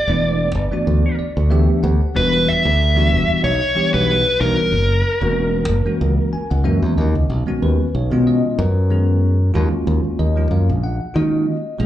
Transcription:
Already playing: lead electric guitar D5
0.08 fingered electric bass E1, tine electric piano E3 A3 B3 D4 E4
0.55 fingered electric bass G1
0.71 tine electric piano E3 A3 B3 D4 F#4, muted fingered electric bass stroke
0.87 fingered electric bass D2
1.19 tine electric piano D5, muted fingered electric bass stroke
1.37 fingered electric bass D2
1.50 tine electric piano E3 A3 B3 D4 G4 E5
1.83 fingered electric bass D2, tine electric piano F#5
2.02 muted fingered electric bass stroke
2.15 fingered electric bass E1, tine electric piano E3 G3 B3 D4 F#4, lead electric guitar B4
2.48 lead electric guitar E5
2.65 fingered electric bass D2
2.95 tine electric piano E3 G3 B3 D4 F#4
3.12 fingered electric bass E1
3.29 muted fingered electric bass stroke
3.44 fingered electric bass B1, lead electric guitar C#5
3.75 tine electric piano E3 G3 B3 D4 G4, muted fingered electric bass stroke
3.94 fingered electric bass B1, lead electric guitar B4
4.40 fingered electric bass B1, tine electric piano E3 G3 B3 D4 F#4, lead electric guitar A#4
4.58 muted fingered electric bass stroke
4.72 fingered electric bass F#1
5.21 fingered electric bass E1, tine electric piano E3 G#3 A#3 C#4 F#4
5.68 fingered electric bass F#1
5.85 tine electric piano E3 G#3 A#3 C#4 F#4, muted fingered electric bass stroke
6.01 fingered electric bass C#2
6.33 tine electric piano G#5, muted fingered electric bass stroke
6.51 fingered electric bass C#2, tine electric piano F#5
6.64 fingered electric bass F#2, tine electric piano E3 G#3 A#3 C#4 F#4 E5
6.82 fingered electric bass E2
6.98 fingered electric bass D#2, tine electric piano D#5
7.15 fingered electric bass C#2
7.30 fingered electric bass B1
7.46 tine electric piano D#3 G#3 B3 C#4 F#4
7.62 fingered electric bass D#2, tine electric piano B4
7.95 fingered electric bass B1, tine electric piano C#5
8.11 fingered electric bass B2, tine electric piano D#3 G#3 B3 C#4 F4
8.27 tine electric piano D#5
8.59 fingered electric bass F#2, tine electric piano B4
8.90 tine electric piano D#3 G#3 B3 C#4 G#4
9.54 fingered electric bass D#2, tine electric piano G#3 A#3 C#4 F4 F#4
9.72 muted fingered electric bass stroke
9.87 fingered electric bass D#2
10.04 muted fingered electric bass stroke
10.19 fingered electric bass D#2, tine electric piano D#5
10.36 tine electric piano F3 G#3 A#3 C#4 F4
10.51 fingered electric bass F#2, tine electric piano F5
10.69 fingered electric bass A#1
10.84 tine electric piano F#5
11.14 fingered electric bass D#3, tine electric piano G#3 A#3 C#4 F4 F#4 D#5
11.79 fingered electric bass A#1, tine electric piano F3 G#3 A#3 C#4 G#4

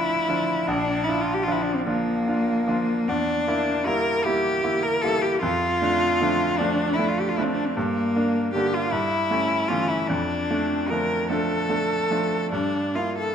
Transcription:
Already playing: grand piano D2 F3 D4 F4, cello E4
0.28 grand piano F3 D4 F4
0.67 grand piano A#1, cello D4
1.04 cello E4
1.08 grand piano D4 F4
1.21 cello F4
1.34 cello G4
1.43 cello F4
1.48 grand piano F3 D4 F4, cello E4
1.62 cello D4
1.75 cello C4
1.86 grand piano F3 D4 F4, cello A#3
2.28 grand piano D4 F4
2.67 grand piano F3 D4 F4
3.08 grand piano E2, cello D4
3.47 grand piano A#3 E4
3.86 grand piano G3 A#3 E4, cello A#4
4.25 grand piano G3 A#3 E4, cello G4
4.63 grand piano A#3 E4
4.83 cello A#4
5.02 grand piano G3 A#3 E4, cello A4
5.21 cello G4
5.41 grand piano F2, cello F4
5.82 grand piano A3 D4
6.21 grand piano F3 A3 D4
6.58 grand piano F3 A3 D4, cello D4
6.93 cello E4
6.99 grand piano A3 D4
7.08 cello F4
7.20 cello G4
7.29 cello F4
7.37 grand piano F3 A3 D4, cello E4
7.45 cello C4
7.54 cello D4
7.65 cello C4
7.76 grand piano G2, cello A#3
8.16 grand piano A#3 D4
8.53 grand piano D3 A#3 D4, cello G4
8.74 cello F4
8.92 grand piano G2, cello E4
9.31 grand piano A3 C#4
9.68 grand piano E3 A3 C#4, cello F4
9.88 cello E4
10.07 grand piano F2, cello D4
10.50 grand piano A3 D4
10.89 grand piano F3 A3 D4, cello A#4
11.28 grand piano F3 A3 D4, cello A4
11.69 grand piano A3 D4
12.11 grand piano F3 A3 D4
12.51 grand piano G2, cello D4
12.95 grand piano A#3 E4, cello F4
13.18 cello A4

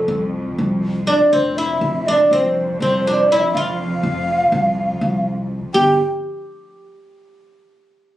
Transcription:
Already playing: cello section F2, oud A3, ney A4
0.08 upright bass C2
0.58 upright bass C2
1.07 oud D4, ney D5
1.32 upright bass F1, cello section F2, oud C4, ney C5 C#5
1.57 oud E4, ney E5
1.81 upright bass F1
2.07 oud D4, ney D5
2.24 ney D5
2.31 upright bass C2, oud C4, ney C5
2.80 upright bass C2, oud C4, ney C5
3.07 oud D4
3.29 oud E4, ney E5
3.54 upright bass F1, oud F4, ney F5
4.03 upright bass F1
4.52 upright bass C2
5.01 upright bass C2
5.74 upright bass G1, oud G4, ney G5

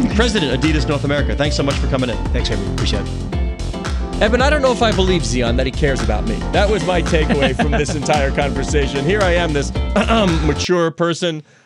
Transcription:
Already playing: tine electric piano F3 A#3
0.00 tine electric piano C4 D4
0.10 muted clean electric guitar stroke, kick, closed hi-hat
0.25 clean electric guitar D4 A4 A#4, high bongo
0.37 tine electric piano F3 A#3 C4 D4 A5, cross-stick, open hi-hat, high conga
0.52 analog synth bass A#1, closed hi-hat
0.64 kick, clap, closed hi-hat
0.79 tine electric piano F3 A#3 C4 D4 A4, muted clean electric guitar stroke, cross-stick, closed hi-hat, high conga
0.91 open hi-hat
1.05 closed hi-hat, high bongo, low conga
1.18 analog synth bass A#1, tine electric piano F3 A#3 C4 D4 A4, clean electric guitar D4 A4 A#4, kick, closed hi-hat, high conga
1.32 closed hi-hat
1.45 analog synth bass A#1, clean electric guitar D5, kick, open hi-hat
1.59 tine electric piano F3 A#3 C4 D4 G4, clean electric guitar D4 A4 A#4, closed hi-hat, high conga
1.71 clean electric guitar F5, kick, clap, closed hi-hat
1.86 tine electric piano F3 A#3 C4 D4 A4, muted clean electric guitar stroke
1.99 open hi-hat, high bongo, high conga
2.08 clean electric guitar A5
2.13 analog synth bass F1, tine electric piano F3 A#3 C4 D4 A#4, cross-stick, closed hi-hat
2.25 muted clean electric guitar stroke, kick, closed hi-hat
2.39 clean electric guitar E4 F4 A4, clap, high bongo
2.52 tine electric piano F3 A3 C4 G4 E5, cross-stick, open hi-hat, high conga
2.66 analog synth bass F1, closed hi-hat
2.79 kick, clap, closed hi-hat
2.93 tine electric piano F3 A3 C4 E4 G4, muted clean electric guitar stroke, cross-stick, closed hi-hat, high conga
3.06 open hi-hat
3.20 closed hi-hat, high bongo, low conga
3.32 tine electric piano F3 A3 C4 E4 G4, clean electric guitar E4 F4 A4, kick, closed hi-hat, high conga
3.59 analog synth bass F1, open hi-hat
3.73 tine electric piano F3 A3 C4 E4 G4, clean electric guitar E4 F4 A4, closed hi-hat, high conga, low conga
3.86 kick, clap, closed hi-hat
4.00 tine electric piano F3 A3 C4 E4 G4, muted clean electric guitar stroke
4.13 analog synth bass F1, open hi-hat, high conga
4.27 analog synth bass C2, tine electric piano F3 A3 C4 A4 E5, cross-stick, closed hi-hat, low conga
4.39 muted clean electric guitar stroke, kick, closed hi-hat
4.54 clean electric guitar E4 F4 A4, high bongo
4.66 tine electric piano F3 A3 C4 G4 E5, cross-stick, open hi-hat, high conga
4.81 analog synth bass F1, closed hi-hat
4.93 kick, clap, closed hi-hat
5.07 tine electric piano F3 A3 C4 E4 G4, muted clean electric guitar stroke, cross-stick, closed hi-hat, high conga
5.20 open hi-hat
5.34 closed hi-hat, high bongo, low conga
5.46 analog synth bass F1, tine electric piano F3 A3 C4 E4 G4, clean electric guitar E4 F4 A4, kick, closed hi-hat, high conga
5.61 closed hi-hat
5.73 analog synth bass F1, kick, open hi-hat
5.87 tine electric piano F3 A3 C4 E4 G4, clean electric guitar E4 F4 A4, closed hi-hat, high conga
6.00 kick, clap, closed hi-hat
6.14 tine electric piano F3 A3 C4 E4 G4, muted clean electric guitar stroke
6.26 open hi-hat, high bongo, high conga
6.41 analog synth bass F1, tine electric piano F3 A#3 C4 D4 A#4, cross-stick, closed hi-hat
6.54 muted clean electric guitar stroke, kick, closed hi-hat
6.67 clean electric guitar A#3 D4 G4, clap, high bongo
6.80 tine electric piano F3 A#3 C4 D4 A4, cross-stick, open hi-hat, high conga
6.95 analog synth bass A#1, closed hi-hat
7.07 kick, clap, closed hi-hat
7.22 tine electric piano F3 A#3 C4 D4 A4, muted clean electric guitar stroke, cross-stick, closed hi-hat, high conga
7.34 open hi-hat
7.48 closed hi-hat, high bongo, low conga
7.61 tine electric piano F3 A#3 C4 D4 A4, clean electric guitar A#3 D4 C5, kick, closed hi-hat, high conga
7.88 analog synth bass A#1, open hi-hat
8.02 tine electric piano F3 A#3 C4 D4 G4, clean electric guitar A#3 D4 A4, closed hi-hat, high conga, low conga
8.14 kick, clap, closed hi-hat
8.29 tine electric piano F3 A#3 C4 D4 A4, muted clean electric guitar stroke
8.41 analog synth bass A#1, open hi-hat, high conga
8.55 analog synth bass F1, tine electric piano F3 A#3 C4 D4, cross-stick, closed hi-hat, low conga
8.68 muted clean electric guitar stroke, kick, closed hi-hat
8.82 clean electric guitar A#3 D4 A4, clap, closed hi-hat, high bongo
8.94 tine electric piano F3 A#3 C4 D4 A4, cross-stick, open hi-hat, high conga
9.09 analog synth bass A#1, closed hi-hat
9.22 kick, clap, closed hi-hat
9.36 tine electric piano F3 A#3 C4 D4 A4, muted clean electric guitar stroke, cross-stick, closed hi-hat, high conga
9.49 open hi-hat
9.63 closed hi-hat, high bongo, low conga
9.75 analog synth bass A#1, tine electric piano F3 A#3 C4 D4 A4, clean electric guitar A#3 D4 A4, kick, closed hi-hat, high conga
9.90 closed hi-hat
10.02 analog synth bass A#1, kick, open hi-hat
10.16 tine electric piano F3 A#3 C4 D4 G4, clean electric guitar A#3 D4 A#4, closed hi-hat, high conga
10.29 kick, clap, closed hi-hat
10.43 analog synth bass D2, tine electric piano F3 A#3 C4 D4 A4, muted clean electric guitar stroke, closed hi-hat
10.55 analog synth bass F2, open hi-hat, high bongo, high conga

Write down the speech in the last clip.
President, Adidas North America. Thanks so much for coming in. Thanks for having me. Appreciate it. Eben, I don't know if I believe Zion that he cares about me. That was my takeaway from this entire conversation. Here I am, this mature person.